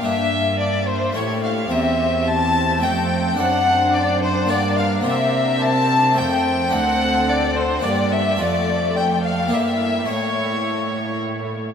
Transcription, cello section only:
X:1
M:3/4
L:1/8
Q:1/4=107
K:Dm
V:1 name="Cello section" clef=bass
G,,4 A,,2 | E,,4 F,,2 | ^F,,4 G,,2 | C,4 F,,2 |
D,,4 G,,2 | F,,4 G,,2 | A,,4- A,, z |]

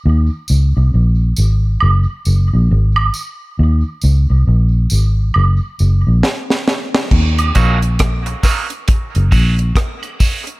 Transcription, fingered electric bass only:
X:1
M:4/4
L:1/16
Q:"Swing 16ths" 1/4=68
K:Ebdor
V:1 name="Fingered electric bass" clef=bass
E,, z D,, C,, B,,,2 A,,,2 G,,, z G,,, B,,, A,,,2 z2 | E,, z D,, C,, B,,,2 A,,,2 G,,, z G,,, B,,, z4 | E,,2 B,,,4 z3 G,,, B,,,2 z4 |]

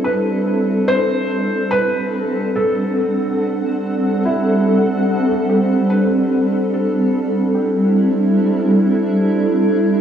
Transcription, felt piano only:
X:1
M:3/4
L:1/16
Q:1/4=72
K:Dmix
V:1 name="Felt piano"
B4 c4 B4 | A8 E3 z | z2 G2 B4 A4 | G8- G2 z2 |]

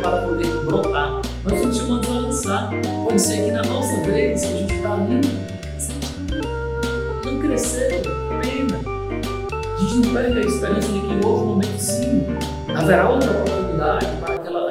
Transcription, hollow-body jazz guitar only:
X:1
M:4/4
L:1/8
Q:"Swing" 1/4=150
K:Gm
V:1 name="Hollow-body jazz guitar"
[G,DFB]2 z4 z [G,B,E]- | [G,B,E]2 z3 [G,B,E] z [F,B,D] | z4 [F,B,D] z3 | z [F,B,D]3 z4 |
z4 z [B,EG]3 | z [B,EG] z3 [B,EG] z2 | z4 z [F,B,D] z [F,B,D] | z4 z [F,B,D] z [E,G,B,D] |
z2 [E,G,B,D] z4 z |]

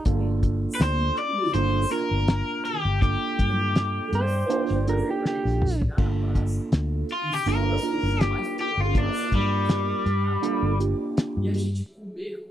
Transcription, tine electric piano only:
X:1
M:4/4
L:1/8
Q:"Swing 16ths" 1/4=81
K:Gm
V:1 name="Tine electric piano"
[B,DFA]3 z [B,DFA] [B,DFB]2 z | [B,DFA]3 z [B,DFc] [B,DFA]2 z | [B,DFA]3 z [B,DFA] [B,DFB]2 z | [B,DFB]3 z [B,DFA] [B,DFG]2 z |]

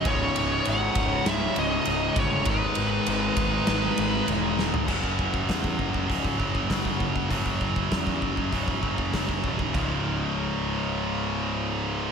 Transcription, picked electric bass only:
X:1
M:4/4
L:1/8
Q:1/4=99
K:C#m
V:1 name="Picked electric bass" clef=bass
C,,, C,,, G,,, C,,, C,,, C,,, C,,, =G,,, | G,,, G,,, G,,, G,,, G,,, G,,, E,,,2 | F,,,2 E,, F,,, C,,, F,,, F,,, F,,, | F,,,2 E,, F,,, C,,, F,,, F,,, D,,, |
C,,,8 |]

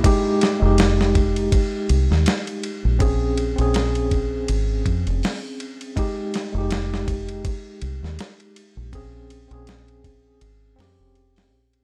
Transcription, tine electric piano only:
X:1
M:4/4
L:1/16
Q:"Swing 16ths" 1/4=81
K:Fm
V:1 name="Tine electric piano"
[A,EG]3 [A,EG]12- [A,EG] | [CDA]3 [CDA]12- [CDA] | [A,EG]3 [A,EG]12- [A,EG] | [CDA]3 [CDA]6- [CDA] [CDG]6 |]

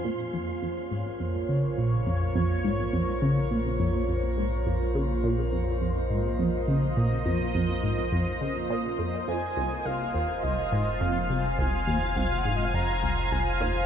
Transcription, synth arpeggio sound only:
X:1
M:4/4
L:1/8
Q:1/4=104
K:Bbm
V:1 name="Synth arpeggio sound" clef=bass
B,, F,, F,, A,, F,, D, B,, F,, | F,, A,, F,, D, B,, F,, F,, A,, | F,, D, B,, F,, F,, A,, F,, D, | B,, F,, F,, A,, F,, D, B,, F,, |
F,, C,, C,, E,, C,, A,, F,, C,, | C,, E,, C,, A,, F,, C,, C,, E,, |]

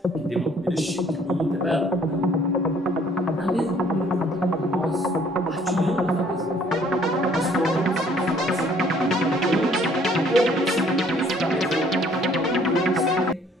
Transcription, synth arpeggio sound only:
X:1
M:4/4
L:1/16
Q:1/4=144
K:none
V:1 name="Synth arpeggio sound" clef=bass
^F, E, F, F, E, F, F, E, F, F, E, F, F, E, F, F, | E, ^F, F, E, F, F, E, F, F, E, F, F, E, F, F, E, | ^F, F, E, F, F, E, F, F, E, F, F, E, F, F, E, F, | ^F, E, F, F, E, F, F, E, F, F, F, F, E, F, F, ^F |
E, ^F, F, E, F, F, E, F, F, E, F, F, E, F, F, E, | ^F, F, E, F, F, E, F, F, E, F, F, E, F, F, E, F, | ^F, E, F, F, E, F, F, E, F, F, E, F, F, E, F, F, | E, ^F, F, E, F, F, E, F, F, E, F, F, E, F, F, E, |]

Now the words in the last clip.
que tem uma comida chique, bonita, bela. Não. A mesma comida para todo mundo. Nós partilhamos da mesma vida. Nós colocamos o nosso coração em comunhão, comungamos do corpo e do sangue de Cristo, da mesa eucarística, e comungamos também